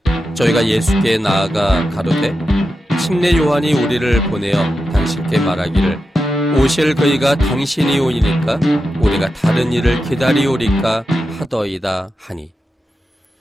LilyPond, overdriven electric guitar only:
\new Staff \with { instrumentName = "Overdriven electric guitar" } { \clef bass \time 4/4 \key e \minor \tempo 4 = 147 <e, e>16 e,16 e,16 e,16 <d d'>16 e,16 e,16 e,16 <g, g>16 e,16 r8 <e, e>16 e,16 e,16 e,16 | <e, e>16 e,16 e,16 e,16 <d d'>16 e,16 e,16 e,16 <g, g>16 e,16 r8 <e, e>16 e,16 e,16 e,16 | <e, e>16 e,16 e,16 e,16 <d d'>16 e,16 e,16 e,16 <g, g>16 e,16 r8 <e, e>16 e,16 e,16 e,16 | <e, e>16 e,16 e,16 e,16 <d d'>16 e,16 e,16 e,16 <g, g>16 e,16 r8 <d d'>4 |
<e, e>16 e,16 e,16 e,16 <d d'>16 e,16 e,16 e,16 <g, g>16 e,16 r8 <e, e>16 e,16 e,16 e,16 | <e, e>16 e,16 e,16 e,16 <d d'>16 e,16 e,16 e,16 <g, g>16 e,16 r8 <e, e>16 e,16 e,16 e,16 | <e, e>16 e,16 e,16 e,16 <d d'>16 e,16 e,16 e,16 <g, g>16 e,16 r8 <e, e>16 e,16 e,16 e,16 | }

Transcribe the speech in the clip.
저희가 예수께 나아가 가로되 침례 요한이 우리를 보내어 당신께 말하기를 오실 그이가 당신이 오니니까 우리가 다른 일을 기다리오리까 하더이다 하니